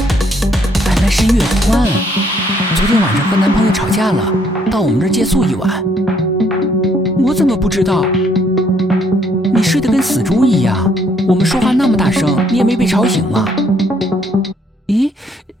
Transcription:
0.10 synth arpeggio sound F#3, kick, snare, closed hi-hat, tambourine
0.20 sub bass F#1, synth arpeggio sound F#3, cross-stick, open hi-hat
0.31 sub bass F#1, open hi-hat, tambourine
0.42 sub bass F#1, synth arpeggio sound G3, cross-stick, closed hi-hat
0.53 kick, snare, closed hi-hat, tambourine
0.64 sub bass F#1, synth arpeggio sound F#3, cross-stick, closed hi-hat
0.75 sub bass F#1, synth arpeggio sound G3, kick, snare, open hi-hat, tambourine
0.80 snare, tambourine
0.86 sub bass F#1, synth arpeggio sound F#3, cross-stick, snare, closed hi-hat, tambourine
0.91 snare, tambourine
0.97 synth arpeggio sound E3, kick, snare, closed hi-hat, tambourine
1.07 sub bass F#1, cross-stick, snare, closed hi-hat
1.18 sub bass F#1, synth arpeggio sound A3, kick, snare, open hi-hat, tambourine
1.29 sub bass F#1, cross-stick, closed hi-hat
1.40 synth arpeggio sound D4, snare, closed hi-hat, tambourine
1.45 snare, tambourine
1.51 sub bass F#1, synth arpeggio sound G3, cross-stick, snare, closed hi-hat, tambourine
1.56 snare, tambourine
1.62 sub bass F#1, synth arpeggio sound G3, snare, open hi-hat, tambourine
1.73 sub bass F#1, synth arpeggio sound C#4, cross-stick, closed hi-hat
1.83 ambient pad F#3 F#4, synth arpeggio sound F#3, tambourine, downlifter
1.94 synth arpeggio sound F#3, snare
2.05 tambourine
2.16 synth arpeggio sound G3
2.27 tambourine
2.38 synth arpeggio sound F#3
2.49 synth arpeggio sound G3
2.60 synth arpeggio sound F#3, snare
2.70 synth arpeggio sound E3, tambourine
2.92 synth arpeggio sound A3, tambourine
3.03 snare
3.14 synth arpeggio sound D4, tambourine
3.25 synth arpeggio sound G3
3.36 synth arpeggio sound G3, tambourine
3.47 synth arpeggio sound C#4
3.57 synth arpeggio sound F#3, tambourine
3.68 synth arpeggio sound F#3
3.79 tambourine
3.90 synth arpeggio sound G3
4.01 tambourine
4.12 synth arpeggio sound F#3
4.23 synth arpeggio sound G3, tambourine
4.34 synth arpeggio sound F#3
4.44 synth arpeggio sound E3, tambourine
4.55 snare
4.66 synth arpeggio sound A3, open hi-hat
4.77 closed hi-hat
4.88 synth arpeggio sound D4, tambourine
4.99 synth arpeggio sound G3
5.10 synth arpeggio sound G3, tambourine
5.21 synth arpeggio sound C#4
5.31 synth arpeggio sound F#3, tambourine
5.42 synth arpeggio sound F#3, snare
5.53 tambourine
5.64 synth arpeggio sound G3
5.75 tambourine
5.86 synth arpeggio sound F#3
5.97 synth arpeggio sound G3, tambourine
6.07 synth arpeggio sound F#3, snare
6.18 synth arpeggio sound E3, tambourine
6.40 synth arpeggio sound A3, tambourine
6.51 snare
6.62 synth arpeggio sound D4, tambourine
6.73 synth arpeggio sound G3
6.84 synth arpeggio sound G3, tambourine
6.94 synth arpeggio sound C#4
7.05 synth arpeggio sound F#3, tambourine
7.16 synth arpeggio sound F#3
7.27 tambourine
7.38 synth arpeggio sound G3
7.49 tambourine
7.60 synth arpeggio sound F#3
7.70 synth arpeggio sound G3, tambourine
7.81 synth arpeggio sound F#3
7.92 synth arpeggio sound E3, tambourine
8.03 snare
8.14 synth arpeggio sound F#3, open hi-hat
8.25 closed hi-hat
8.36 synth arpeggio sound F#3, tambourine
8.47 synth arpeggio sound F#3
8.57 synth arpeggio sound F#4, tambourine
8.68 synth arpeggio sound F#3
8.79 synth arpeggio sound F#3, tambourine
8.90 synth arpeggio sound F#3, snare
9.01 tambourine
9.12 synth arpeggio sound G3
9.23 tambourine
9.34 synth arpeggio sound F#3
9.44 synth arpeggio sound G3, tambourine
9.55 synth arpeggio sound F#3, snare
9.66 synth arpeggio sound E3, tambourine
9.88 synth arpeggio sound A3, tambourine
9.99 snare
10.10 synth arpeggio sound D4, tambourine
10.21 synth arpeggio sound G3
10.31 synth arpeggio sound G3, tambourine
10.42 synth arpeggio sound C#4
10.53 synth arpeggio sound F#3, tambourine
10.64 synth arpeggio sound F#3
10.75 tambourine
10.86 synth arpeggio sound G3
10.96 tambourine
11.07 synth arpeggio sound F#3
11.18 synth arpeggio sound G3, tambourine
11.29 synth arpeggio sound F#3
11.40 synth arpeggio sound E3, tambourine
11.51 snare
11.62 synth arpeggio sound A3, open hi-hat
11.73 closed hi-hat
11.83 synth arpeggio sound D4, tambourine
11.94 synth arpeggio sound G3
12.05 synth arpeggio sound G3, tambourine
12.16 synth arpeggio sound C#4
12.27 synth arpeggio sound F#3, tambourine
12.38 synth arpeggio sound F#3, snare
12.49 tambourine
12.60 synth arpeggio sound G3
12.71 tambourine
12.81 synth arpeggio sound F#3
12.92 synth arpeggio sound G3, tambourine
13.03 synth arpeggio sound F#3, snare
13.14 synth arpeggio sound E3, tambourine
13.36 synth arpeggio sound A3, tambourine
13.47 snare
13.57 synth arpeggio sound D4, tambourine
13.68 synth arpeggio sound G3
13.79 synth arpeggio sound G3, tambourine
13.90 synth arpeggio sound C#4
14.01 synth arpeggio sound F#3, tambourine
14.12 synth arpeggio sound F#3
14.23 tambourine
14.34 synth arpeggio sound G3
14.45 tambourine

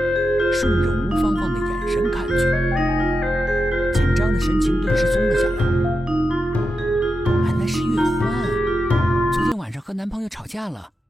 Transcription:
Already playing: upright bass F1, clarinet C5
0.16 vibraphone G#4
0.39 vibraphone F4, clarinet C5
0.63 upright bass F1, vibraphone F4, clarinet G#4
1.11 vibraphone D#4, celesta F5
1.36 vibraphone F4, clarinet F4
1.61 clarinet F4
1.82 vibraphone G#4
2.05 vibraphone F4, clarinet G#4
2.28 upright bass F1, vibraphone F4, clarinet C5
2.53 clarinet C#5, celesta D#5
2.71 celesta G5
2.76 vibraphone D#4, clarinet D#5
2.89 celesta G#5
3.00 vibraphone F4
3.23 clarinet C5
3.47 vibraphone G#4, clarinet C5
3.71 vibraphone F4, clarinet C5
3.94 upright bass F1, vibraphone F4, clarinet A#4, frame drum
4.42 vibraphone D#4
4.65 vibraphone F4, clarinet G#4
4.87 clarinet C5, frame drum
5.14 vibraphone G#4
5.34 vibraphone F4, clarinet C5
5.57 vibraphone F4, clarinet G#4, frame drum
5.61 upright bass F1
5.84 celesta F5
6.07 vibraphone D#4
6.30 clarinet F4, vibraphone F4
6.54 clarinet G#4, frame drum
6.79 vibraphone G#4
7.01 vibraphone F4, clarinet G#4
7.25 upright bass F1, vibraphone F4, clarinet F4, frame drum
7.74 vibraphone D#4
7.97 clarinet D#4, vibraphone F4
8.20 clarinet G4, frame drum
8.44 vibraphone G#4
8.67 vibraphone F4
8.90 upright bass F1, vibraphone F4, clarinet F4, frame drum
9.15 frame drum
9.38 vibraphone D#4

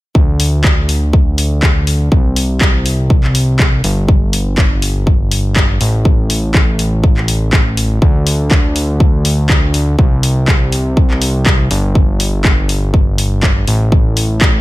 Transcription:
0.15 analog synth bass D2, kick
0.40 open hi-hat
0.64 kick, clap
0.89 open hi-hat
1.13 kick
1.38 open hi-hat
1.63 kick, clap
1.87 open hi-hat
2.12 analog synth bass C2, kick
2.36 open hi-hat
2.61 kick, clap
2.86 open hi-hat
3.10 kick
3.24 clap
3.35 open hi-hat
3.59 kick, clap
3.84 analog synth bass G1, open hi-hat
4.09 kick
4.33 open hi-hat
4.58 kick, clap
4.82 open hi-hat
5.07 kick
5.32 open hi-hat
5.56 kick, clap
5.81 analog synth bass A1, open hi-hat
6.05 kick
6.30 open hi-hat
6.54 kick, clap
6.79 open hi-hat
7.04 kick
7.17 clap
7.28 open hi-hat
7.53 kick, clap
7.77 open hi-hat
8.02 analog synth bass D2, kick
8.27 open hi-hat
8.51 kick, clap
8.76 open hi-hat
9.00 kick
9.25 open hi-hat
9.49 kick, clap
9.74 open hi-hat
9.99 analog synth bass C2, kick
10.23 open hi-hat
10.48 kick, clap
10.72 open hi-hat
10.97 kick
11.11 clap
11.22 open hi-hat
11.46 kick, clap
11.71 analog synth bass G1, open hi-hat
11.95 kick
12.20 open hi-hat
12.45 kick, clap
12.69 open hi-hat
12.94 kick
13.18 open hi-hat
13.43 kick, clap
13.68 analog synth bass A1, open hi-hat
13.92 kick
14.17 open hi-hat
14.41 kick, clap

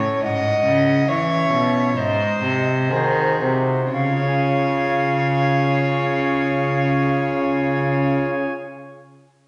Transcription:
Already playing: pipe organ A2 C#4 E4 C#5, cello A2, violin C#5
0.24 cello G#2, pipe organ G#2, violin D#5, recorder F#5
0.65 cello C#3, pipe organ C#3
1.08 pipe organ E3 C#4 E4 C#5, cello E3, violin C#5, recorder E5
1.52 pipe organ B2, cello B2
1.96 cello G#2, pipe organ G#2, violin C5, recorder D#5
2.43 pipe organ C3, cello C3
2.91 cello D#3, pipe organ D#3 D#4 F#4 C5, violin G#4, recorder C5
3.42 pipe organ C3, cello C3
3.92 pipe organ C#3, cello C#3, violin C#5, recorder F5
3.99 pipe organ C#4
4.06 pipe organ F4
4.13 pipe organ G#4
4.20 pipe organ C#5
4.28 pipe organ G#5

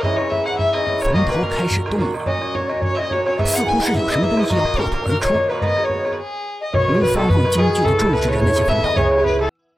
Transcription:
0.01 bouzouki G#2 E3 C#4 E4, fiddle D#5, flute D#5, bodhran
0.11 bodhran
0.16 bouzouki G#2 E3 C#4, fiddle C#5, bodhran
0.21 bouzouki E4
0.30 fiddle E5, flute E5, bodhran
0.45 bouzouki G#2 E3 C#4 E4, fiddle F#5, flute F#5, bodhran
0.52 bodhran
0.57 fiddle E5, flute E5, bodhran
0.73 bouzouki G#2 E3 C#4 E4, fiddle D#5, flute D#5, bodhran
0.86 bouzouki G#2 E3 C#4 E4, bodhran
1.01 bouzouki G#2 E3 C#4 E4, fiddle C#5, flute C#5, bodhran
1.08 bodhran
1.13 bouzouki A#2 D#3 A#3 F#4, fiddle D#5, flute D#5, bodhran
1.22 bodhran
1.28 bouzouki A#2 D#3 A#3 F#4, fiddle B4, flute B4, bodhran
1.42 fiddle A#4, flute A#4, bodhran
1.58 bouzouki A#2 D#3 A#3 F#4, bodhran
1.64 bodhran
1.71 bodhran
1.86 bouzouki A#2 D#3 A#3 F#4, bodhran
1.99 bouzouki A#2 D#3 A#3 F#4, bodhran
2.14 bouzouki A#2 D#3 A#3 F#4, bodhran
2.20 bodhran
2.25 bouzouki A#2 F#3 C#4 F#4, flute D#5, fiddle D#5, bodhran
2.34 bodhran
2.41 bouzouki A#2 F#3 C#4 F#4, bodhran
2.54 flute C#5, fiddle C#5, bodhran
2.68 bouzouki A#2 F#3 C#4 F#4, flute D#5, bodhran
2.76 bodhran
2.81 flute C#5, fiddle C#5, bodhran
2.95 bouzouki A#2 F#3 C#4, flute D#5, fiddle E5, bodhran
2.99 bouzouki F#4, fiddle D#5
3.08 bouzouki A#2 F#3, flute C#5, bodhran
3.12 bouzouki C#4 F#4, fiddle C#5
3.25 bouzouki A#2 F#3 C#4 F#4, flute C#5, fiddle C#5, bodhran
3.33 bodhran
3.37 bouzouki G#2 E3 B3 E4, flute E5, fiddle E5, bodhran
3.47 bodhran
3.53 bouzouki G#2 E3 B3 E4, flute F#5, fiddle F#5, bodhran
3.66 flute G#5, fiddle G#5, bodhran
3.81 bouzouki G#2 E3 B3 E4, flute F#5, fiddle F#5, bodhran
3.88 bodhran
3.94 flute E5, fiddle E5, bodhran
4.09 bouzouki G#2 E3 B3 E4, flute D#5, fiddle D#5, bodhran
4.22 bouzouki G#2 E3 B3 E4, flute E5, fiddle E5, bodhran
4.37 bouzouki G#2 E3 B3 E4, fiddle D#5, bodhran
4.44 bodhran
4.49 bouzouki A#2 D#3 A#3 F#4, flute D#5, fiddle D#5, bodhran
4.57 bodhran
4.64 bouzouki A#2 D#3 A#3 F#4, bodhran
4.78 flute A#4, fiddle A#4, bodhran
4.92 bouzouki A#2 D#3 A#3 F#4, bodhran
5.00 bodhran
5.05 flute A#4, fiddle A#4, bodhran
5.21 bouzouki A#2 D#3 A#3 F#4, flute C#5, fiddle C#5, bodhran
5.34 bouzouki A#2 D#3 A#3 F#4, bodhran
5.49 bouzouki A#2 D#3 A#3 F#4, flute B4, fiddle B4, bodhran
5.54 flute B4, fiddle B4 C#5, bodhran
5.60 bouzouki G#2 D#3 B3 F#4, flute D#5, fiddle D#5, bodhran
5.69 bodhran
5.77 bouzouki G#2 D#3 B3 F#4, bodhran
5.84 flute C#5, fiddle C#5
5.89 bodhran
5.97 flute C#5
6.05 bouzouki G#2 D#3 B3 F#4, bodhran
6.11 fiddle B4, bodhran
6.19 fiddle G#4
6.61 flute D#5, fiddle D#5
6.73 upright bass B1, bouzouki B2 D#3 B3 F#4, flute C#5, fiddle C#5, bodhran
6.89 bodhran
6.95 bouzouki D#3 B3 F#4, bodhran
7.01 flute B4, fiddle B4, bodhran
7.15 bouzouki B2 D#3 B3 F#4, flute A4, fiddle A4, bodhran
7.29 upright bass F#2, fiddle B4, flute B4, bodhran
7.36 bouzouki D#3 B3 F#4
7.44 bouzouki B2 D#3 B3 F#4, bodhran
7.57 bouzouki B2 D#3 B3 F#4, flute G#4, fiddle G#4, bodhran
7.84 upright bass C#2, bouzouki C#3 B3 E4 A4, fiddle A4, flute A4, bodhran
8.01 bodhran
8.06 bouzouki B3 E4 A4, bodhran
8.13 flute B4, fiddle B4, bodhran
8.27 bouzouki C#3 B3 E4 A4, fiddle C#5, bodhran
8.40 upright bass E2, flute C#5, fiddle C#5, bodhran
8.48 bouzouki B3 E4 A4
8.56 bouzouki C#3 B3 E4 A4, bodhran
8.68 bouzouki C#3 B3 E4 A4, flute E5, fiddle E5, bodhran
8.84 fiddle D#5, flute D#5
8.95 upright bass C#2, bouzouki C#3 B3 E4 G#4, flute C#5, fiddle C#5, bodhran
9.12 bodhran
9.18 bouzouki B3 E4 G#4, bodhran
9.24 flute B4, fiddle B4, bodhran
9.39 bouzouki C#3 B3 E4 G#4, fiddle A4, flute A4, bodhran

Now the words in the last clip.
坟头开始动了，似乎是有什么东西要破土而出。吴芳芳惊惧的注视着那些坟头，